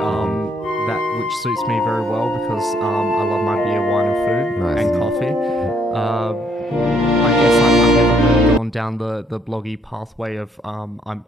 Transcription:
Already playing: bassoon D#3, clarinet G4, flute section A#5
0.60 clarinet F#4, flute section C6
1.56 bassoon F3, clarinet D4, flute section A#5
2.54 bassoon A3, clarinet F4, flute section A5
3.58 bassoon A#3, flute section D#5
4.64 bassoon D4, flute section D5
5.16 bassoon C4
5.68 bassoon A#3
6.19 bassoon F3
6.70 double bass section A#1, cello section A#2, viola section F3 D4, bassoon A#3, french horn section A#3, violin section D4, clarinet F4, flute section F4, trumpet A#4, tam-tam
8.18 french horn section C4, violin section D#4, flute section A4, trumpet C5

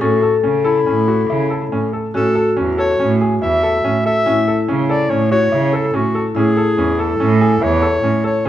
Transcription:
0.01 cello A2, grand piano C#4, clarinet F#4, vibraphone A4
0.22 grand piano A4
0.44 cello C#3, grand piano C#4
0.64 clarinet E4, grand piano A4
0.86 cello A2, grand piano C#4
1.08 grand piano F#4
1.29 cello C#3, grand piano E4
1.50 grand piano A4
1.72 cello A2, grand piano C#4
1.93 grand piano A4
2.14 cello A2, grand piano C#4, vibraphone F#4, clarinet A4
2.35 grand piano A4
2.57 cello E2, grand piano C#4
2.78 grand piano A4, clarinet C#5
3.00 cello A2, grand piano C#4
3.21 grand piano G#4
3.42 cello E2, grand piano E4, clarinet E5
3.63 grand piano A4
3.84 cello A2, grand piano C#4
4.06 grand piano A4, clarinet E5
4.26 cello A2, grand piano C#4, vibraphone E4
4.48 grand piano A4
4.68 cello C#3, grand piano C#4
4.89 grand piano A4, clarinet D5
5.10 cello A2, grand piano C#4, clarinet C#5
5.31 grand piano F#4, clarinet C#5
5.52 cello C#3, grand piano E4
5.73 grand piano A4, clarinet A4
5.94 cello A2, grand piano C#4, clarinet F#4
6.15 grand piano A4
6.35 cello A2, grand piano C#4, vibraphone E4, clarinet G#4
6.57 grand piano A4
6.77 cello E2, grand piano C#4
6.99 grand piano A4, clarinet A4
7.19 cello A2, grand piano C#4
7.41 grand piano G#4
7.62 cello E2, grand piano E4, clarinet C#5
7.82 grand piano A4
8.03 cello A2, grand piano C#4
8.24 grand piano A4, clarinet C#5

